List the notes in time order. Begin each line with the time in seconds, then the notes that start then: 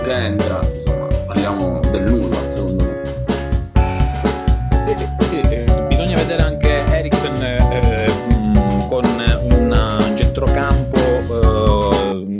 Already playing: D2 D3 D4 F#4 B4 D5
0.15 F#2, closed hi-hat
0.38 D4 F#4 B4 C#5 D5, snare, closed hi-hat
0.50 closed hi-hat
0.62 D2 B4, kick, closed hi-hat
0.74 closed hi-hat
0.87 D3 D4 F#4 B4 C#5 D5, kick, closed hi-hat
1.11 F#1 D5, kick, snare, closed hi-hat
1.30 F5
1.35 D4 F#4 B4 D5 F#5, snare, closed hi-hat
1.59 B1 C#5, closed hi-hat
1.83 C#2 C#3 C#4 F4 G#4 C#5, kick, closed hi-hat
2.08 B1, kick, closed hi-hat
2.21 snare
2.31 C#2 C#4 F4 G#4 B4, snare, closed hi-hat
2.56 B1, closed hi-hat
2.67 closed hi-hat
2.79 C#4 F4 G#4 C#5, kick, closed hi-hat
3.03 C#2, snare, closed hi-hat
3.16 B1
3.27 C#4 F4 G#4 C#5 F5, snare, closed hi-hat
3.52 F1, kick, closed hi-hat
3.75 F#1 C#4 F#4 A4 C#5 F#5 A5, kick, crash
4.00 C#2 F#5, kick, closed hi-hat
4.13 snare
4.23 C#4 F#4 A4 C#5 G#5, snare, closed hi-hat
4.48 A1, kick, closed hi-hat
4.60 B1
4.71 A1 C#4 F#4 A4 C#5 G#5 A5, kick, closed hi-hat
4.86 snare
4.96 C#2 F#5, snare, closed hi-hat
5.19 C#4 F#4 A4 C#5 F#5, snare, closed hi-hat
5.44 C#2 D5, kick, open hi-hat
5.57 C#2
5.67 D2 D3 D4 F#4 A4 C#5 D5 F#5, kick, closed hi-hat
5.86 F5
5.92 D5, kick, closed hi-hat
6.04 B1, snare
6.14 D4 F#4 A4 D5 F#5, snare, closed hi-hat
6.39 C#2, kick, closed hi-hat
6.52 D2
6.63 A1 D4 F#4 A4 D5 F5, kick, closed hi-hat
6.77 snare
6.87 C#2, kick, snare, closed hi-hat
7.11 D2 D4 F#4 A4 D5 F#5, snare, closed hi-hat
7.35 A1, closed hi-hat
7.59 B1 B2 D4 F#4 B4 D5 F#5 A5, kick, closed hi-hat
7.83 F#1 F#5, kick, closed hi-hat
7.96 snare
8.06 D4 F#4 B4 D5 A5, snare, closed hi-hat
8.31 B1, kick, closed hi-hat
8.44 C#2
8.55 B1 D4 F#4 B4 D5 F#5 G#5, kick, closed hi-hat
8.69 snare
8.80 D2 F#5, closed hi-hat
9.02 D4 F#4 B4 D5 A5, snare, closed hi-hat
9.27 D2 D5, kick, open hi-hat
9.40 B1
9.50 C#3 C#4 F4 G#4 B4 C#5 F5, kick, closed hi-hat
9.75 G#1 C#5, kick, closed hi-hat
9.88 snare
9.97 C#4 F4 G#4 C#5 F5, snare, closed hi-hat
10.23 B1, kick, closed hi-hat
10.36 C#2
10.46 G#1 C#4 F4 G#4 C#5 F5, kick, closed hi-hat
10.61 snare
10.71 B1, kick, snare, closed hi-hat
10.94 C#2 C#4 F4 G#4 C#5 F5, snare, closed hi-hat
11.19 F1, open hi-hat
11.42 F#1 C#4 F#4 A4 C#5 F#5 C#6, kick, closed hi-hat
11.67 C#2 B5, kick, closed hi-hat
11.80 snare
11.90 C#4 F#4 A4 C#5 F#5 G#5, snare, closed hi-hat